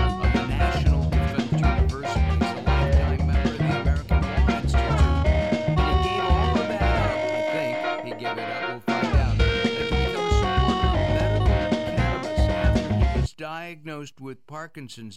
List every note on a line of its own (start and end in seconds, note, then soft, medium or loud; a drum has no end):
0.00 0.59 F#4 loud
0.09 closed hi-hat medium
0.09 high conga medium
0.23 0.33 G#1 loud
0.23 0.34 F#4 medium
0.23 0.35 C5 medium
0.23 0.34 F5 medium
0.23 kick medium
0.23 snare soft
0.23 closed hi-hat soft
0.34 0.44 F#3 medium
0.34 0.44 F4 medium
0.34 0.44 A#4 loud
0.34 muted overdriven electric guitar stroke soft
0.34 snare loud
0.34 muted conga soft
0.34 high conga medium
0.49 0.58 G#1 medium
0.49 snare soft
0.49 closed hi-hat soft
0.60 0.77 F#3 loud
0.60 0.76 F4 medium
0.60 0.74 F#4 medium
0.60 0.77 C5 loud
0.60 0.74 C5 medium
0.60 0.74 F5 medium
0.60 kick medium
0.60 snare soft
0.60 open hi-hat medium
0.60 high conga medium
0.74 0.84 D2 medium
0.74 muted overdriven electric guitar stroke soft
0.74 snare soft
0.74 closed hi-hat medium
0.74 low conga medium
0.86 1.08 D#2 loud
0.86 kick loud
0.86 closed hi-hat loud
0.86 muted conga soft
0.86 low conga medium
1.01 snare soft
1.01 closed hi-hat soft
1.12 1.25 D#2 loud
1.12 1.29 G4 medium
1.12 1.29 C#5 medium
1.12 1.29 F5 medium
1.12 kick medium
1.12 closed hi-hat medium
1.12 high conga medium
1.27 snare soft
1.27 closed hi-hat medium
1.27 high conga medium
1.38 muted fingered electric bass stroke soft
1.38 muted overdriven electric guitar stroke soft
1.38 snare medium
1.38 muted conga soft
1.52 1.62 D#3 medium
1.52 muted overdriven electric guitar stroke soft
1.52 closed hi-hat soft
1.52 muted conga soft
1.63 1.72 G3 loud
1.63 1.72 F4 medium
1.63 1.81 G4 medium
1.63 1.73 A#4 loud
1.63 1.78 C#5 medium
1.63 1.78 G5 medium
1.63 kick medium
1.63 closed hi-hat medium
1.63 high conga loud
1.63 low conga medium
1.78 1.88 D#2 medium
1.78 muted overdriven electric guitar stroke soft
1.78 kick medium
1.78 closed hi-hat soft
1.89 closed hi-hat loud
2.03 2.11 G3 medium
2.03 2.12 F4 medium
2.03 2.12 A#4 medium
2.03 muted overdriven electric guitar stroke soft
2.03 closed hi-hat soft
2.03 muted conga soft
2.15 2.38 D#2 medium
2.15 2.32 G4 medium
2.15 2.30 C#5 loud
2.15 2.30 G5 loud
2.15 kick medium
2.15 closed hi-hat medium
2.15 high conga medium
2.30 muted overdriven electric guitar stroke soft
2.30 snare soft
2.30 closed hi-hat soft
2.41 2.51 G3 medium
2.41 2.50 F4 medium
2.41 2.51 A#4 loud
2.41 muted overdriven electric guitar stroke soft
2.41 snare loud
2.41 muted conga soft
2.41 high conga medium
2.56 muted overdriven electric guitar stroke medium
2.56 snare soft
2.56 muted conga soft
2.67 2.79 C#2 loud
2.67 2.83 G3 medium
2.67 2.83 F4 loud
2.67 2.81 G4 medium
2.67 2.83 A#4 loud
2.67 2.81 C#5 medium
2.67 2.81 G5 medium
2.67 kick medium
2.67 open hi-hat medium
2.81 2.91 D2 medium
2.81 2.93 G4 medium
2.81 2.93 C#5 medium
2.81 2.93 F5 medium
2.81 snare soft
2.81 closed hi-hat soft
2.81 low conga medium
2.93 3.15 D#2 loud
2.93 3.11 G4 medium
2.93 3.08 C#5 medium
2.93 3.07 F5 loud
2.93 kick loud
2.93 closed hi-hat loud
2.93 muted conga soft
2.93 low conga medium
3.07 muted overdriven electric guitar stroke soft
3.07 snare soft
3.07 closed hi-hat soft
3.19 3.31 D#2 loud
3.19 muted overdriven electric guitar stroke soft
3.19 closed hi-hat medium
3.19 high conga medium
3.33 3.44 G4 medium
3.33 3.45 C#5 medium
3.33 3.45 F5 medium
3.33 kick medium
3.33 snare soft
3.33 closed hi-hat medium
3.33 high conga medium
3.44 muted fingered electric bass stroke soft
3.44 muted overdriven electric guitar stroke soft
3.44 snare loud
3.44 muted conga soft
3.58 3.69 D#3 medium
3.58 3.70 G4 medium
3.58 3.71 C#5 medium
3.58 3.72 F5 medium
3.58 closed hi-hat soft
3.58 muted conga soft
3.69 3.80 G3 loud
3.69 3.79 F4 medium
3.69 3.79 A#4 medium
3.69 muted overdriven electric guitar stroke soft
3.69 closed hi-hat medium
3.69 high conga medium
3.69 low conga loud
3.85 3.95 D#2 medium
3.85 muted overdriven electric guitar stroke soft
3.85 kick medium
3.85 closed hi-hat soft
3.95 closed hi-hat loud
3.95 muted conga soft
4.10 4.21 D#2 medium
4.10 4.17 G3 medium
4.10 4.17 F4 medium
4.10 4.17 A#4 medium
4.10 muted overdriven electric guitar stroke soft
4.10 kick medium
4.21 4.39 G4 medium
4.21 4.37 C#5 medium
4.21 4.36 F5 medium
4.21 closed hi-hat medium
4.21 high conga medium
4.37 4.46 C#2 loud
4.37 muted overdriven electric guitar stroke soft
4.37 kick medium
4.37 snare soft
4.37 closed hi-hat medium
4.47 4.56 G3 medium
4.47 4.57 F4 medium
4.47 4.56 A#4 medium
4.47 muted overdriven electric guitar stroke soft
4.47 snare loud
4.47 muted conga soft
4.47 high conga medium
4.63 4.73 C#2 medium
4.63 closed hi-hat soft
4.63 muted conga soft
4.74 5.09 G3 medium
4.74 5.08 F4 loud
4.74 4.88 G4 medium
4.74 5.08 A#4 loud
4.74 4.87 C#5 medium
4.74 4.87 F5 medium
4.74 kick medium
4.74 snare soft
4.74 open hi-hat medium
4.88 4.99 D2 medium
4.88 muted overdriven electric guitar stroke soft
4.88 snare soft
4.88 closed hi-hat medium
4.88 low conga medium
4.98 5.22 D#2 loud
4.98 5.23 C#4 medium
4.98 kick loud
4.98 closed hi-hat loud
4.98 muted conga soft
4.98 low conga medium
5.15 snare soft
5.15 closed hi-hat soft
5.24 5.38 D#2 medium
5.24 5.73 D#4 loud
5.24 5.46 G4 medium
5.24 5.47 C#5 medium
5.24 5.47 F5 loud
5.24 kick medium
5.24 closed hi-hat medium
5.24 high conga medium
5.40 snare soft
5.40 closed hi-hat soft
5.40 high conga medium
5.51 muted overdriven electric guitar stroke soft
5.51 muted fingered electric bass stroke medium
5.51 snare loud
5.51 muted conga soft
5.67 5.77 D#3 medium
5.67 muted overdriven electric guitar stroke soft
5.77 5.87 G3 loud
5.77 5.87 F4 medium
5.77 6.57 F#4 loud
5.77 5.95 G4 medium
5.77 5.87 A#4 loud
5.77 5.93 C#5 medium
5.77 5.93 G5 loud
5.77 kick medium
5.77 closed hi-hat medium
5.77 high conga medium
5.77 low conga medium
5.92 6.01 D#2 medium
5.92 muted overdriven electric guitar stroke soft
5.92 kick medium
5.92 closed hi-hat soft
6.03 closed hi-hat loud
6.03 muted conga soft
6.18 6.25 G3 medium
6.18 6.25 F4 medium
6.18 6.25 A#4 medium
6.18 muted overdriven electric guitar stroke soft
6.18 closed hi-hat soft
6.18 muted conga soft
6.29 6.51 D#2 loud
6.29 6.50 G4 medium
6.29 6.43 C#5 medium
6.29 6.43 G5 medium
6.29 kick medium
6.29 closed hi-hat medium
6.29 high conga medium
6.43 muted overdriven electric guitar stroke soft
6.43 snare soft
6.43 closed hi-hat soft
6.55 6.64 G3 medium
6.55 6.79 D#4 loud
6.55 6.64 F4 medium
6.55 6.64 A#4 loud
6.55 muted overdriven electric guitar stroke soft
6.55 snare loud
6.55 high conga medium
6.70 muted overdriven electric guitar stroke medium
6.70 snare soft
6.70 closed hi-hat soft
6.80 6.93 A#1 medium
6.80 7.15 F#3 loud
6.80 8.57 D#4 loud
6.80 7.15 F4 loud
6.80 6.95 G4 medium
6.80 7.15 A#4 loud
6.80 6.95 C#5 medium
6.80 6.95 G5 medium
6.80 kick medium
6.80 open hi-hat medium
6.95 7.06 G1 loud
6.95 7.06 G4 medium
6.95 7.06 C#5 medium
6.95 7.06 F5 medium
6.95 snare soft
6.95 closed hi-hat medium
6.95 low conga medium
7.06 7.27 F#4 medium
7.06 7.22 C5 medium
7.06 7.22 F5 loud
7.23 muted overdriven electric guitar stroke soft
7.33 muted overdriven electric guitar stroke soft
7.47 7.57 F#4 soft
7.47 7.57 C5 medium
7.47 7.58 F5 medium
7.58 muted overdriven electric guitar stroke medium
7.73 7.84 F#4 medium
7.73 7.84 C5 medium
7.73 7.84 F5 medium
7.83 7.93 F#3 medium
7.83 7.93 F4 loud
7.83 7.93 A#4 loud
7.83 muted overdriven electric guitar stroke soft
7.99 muted overdriven electric guitar stroke soft
8.11 muted overdriven electric guitar stroke soft
8.24 8.31 F#3 medium
8.24 8.31 F4 medium
8.24 8.31 A#4 medium
8.24 muted overdriven electric guitar stroke medium
8.37 8.50 F#4 medium
8.37 8.51 C5 medium
8.37 8.50 F5 medium
8.51 8.61 F#4 soft
8.51 8.61 C5 medium
8.51 8.62 F5 medium
8.61 8.71 F#3 medium
8.61 8.70 F4 medium
8.61 8.70 A#4 medium
8.61 muted overdriven electric guitar stroke soft
8.87 9.22 F#3 medium
8.87 9.22 F4 medium
8.87 9.01 F#4 medium
8.87 9.22 A#4 loud
8.87 9.02 C5 medium
8.87 9.01 F5 medium
8.87 snare medium
9.02 muted overdriven electric guitar stroke soft
9.02 snare medium
9.13 9.48 G#1 loud
9.13 kick loud
9.13 crash loud
9.13 muted conga soft
9.28 snare soft
9.39 9.60 F#4 medium
9.39 9.88 A#4 loud
9.39 9.60 C5 loud
9.39 9.61 F5 medium
9.39 kick medium
9.39 closed hi-hat medium
9.39 high conga medium
9.54 snare soft
9.54 high conga medium
9.65 muted overdriven electric guitar stroke soft
9.65 snare loud
9.65 closed hi-hat medium
9.65 muted conga soft
9.80 muted fingered electric bass stroke medium
9.80 muted overdriven electric guitar stroke soft
9.80 closed hi-hat soft
9.91 10.03 C2 medium
9.91 10.08 F#4 medium
9.91 10.17 A#4 loud
9.91 10.06 C5 loud
9.91 10.05 F#5 loud
9.91 open hi-hat medium
9.91 high conga loud
9.91 low conga medium
10.06 muted overdriven electric guitar stroke medium
10.16 10.46 G#4 loud
10.16 muted overdriven electric guitar stroke soft
10.16 closed hi-hat loud
10.31 10.41 G#1 medium
10.31 kick medium
10.31 muted conga soft
10.43 10.56 F#4 medium
10.43 10.96 F#4 loud
10.43 10.56 C5 medium
10.43 10.57 F5 medium
10.43 closed hi-hat medium
10.43 high conga medium
10.57 10.67 C2 loud
10.57 muted overdriven electric guitar stroke soft
10.57 kick medium
10.57 snare soft
10.57 closed hi-hat medium
10.68 snare loud
10.68 closed hi-hat loud
10.68 muted conga soft
10.68 high conga medium
10.83 10.93 A#1 medium
10.83 muted overdriven electric guitar stroke medium
10.83 kick loud
10.83 snare soft
10.83 muted conga soft
10.94 11.06 F#1 medium
10.94 11.40 D#4 medium
10.94 11.15 F#4 medium
10.94 11.09 C5 medium
10.94 11.08 F5 loud
10.94 open hi-hat medium
11.09 11.18 G1 medium
11.09 muted overdriven electric guitar stroke soft
11.09 snare soft
11.09 low conga medium
11.20 11.54 G#1 loud
11.20 closed hi-hat loud
11.20 muted conga soft
11.35 snare soft
11.40 11.49 F#4 medium
11.46 11.99 D#4 medium
11.46 11.63 F#4 medium
11.46 11.63 C5 loud
11.46 11.63 F5 medium
11.46 kick medium
11.46 closed hi-hat medium
11.46 high conga medium
11.60 snare soft
11.60 high conga medium
11.72 muted overdriven electric guitar stroke soft
11.72 snare loud
11.72 closed hi-hat medium
11.72 muted conga soft
11.87 muted fingered electric bass stroke medium
11.87 muted overdriven electric guitar stroke soft
11.87 closed hi-hat soft
11.87 muted conga soft
11.97 12.09 A#1 medium
11.97 12.25 C4 medium
11.97 12.14 F#4 loud
11.97 12.12 C5 loud
11.97 12.12 F5 loud
11.97 closed hi-hat medium
11.97 high conga medium
11.97 low conga loud
12.13 muted overdriven electric guitar stroke medium
12.23 13.01 D#4 loud
12.23 muted overdriven electric guitar stroke soft
12.23 closed hi-hat loud
12.23 muted conga soft
12.37 12.47 G#1 loud
12.37 muted overdriven electric guitar stroke medium
12.37 kick medium
12.37 muted conga soft
12.49 12.66 F#4 loud
12.49 12.63 C5 loud
12.49 12.62 F5 loud
12.49 closed hi-hat medium
12.49 high conga medium
12.63 12.73 G#1 loud
12.63 muted overdriven electric guitar stroke soft
12.63 kick medium
12.63 snare soft
12.63 closed hi-hat medium
12.75 muted overdriven electric guitar stroke soft
12.75 snare loud
12.75 closed hi-hat loud
12.75 muted conga soft
12.75 high conga medium
12.90 12.99 G#2 loud
12.90 muted overdriven electric guitar stroke medium
12.90 snare soft
13.01 13.18 F#4 medium
13.01 13.15 C5 medium
13.01 13.15 F5 medium
13.01 kick medium
13.01 snare soft
13.01 open hi-hat medium
13.15 13.25 C2 medium
13.15 muted overdriven electric guitar stroke soft
13.15 snare soft
13.15 low conga medium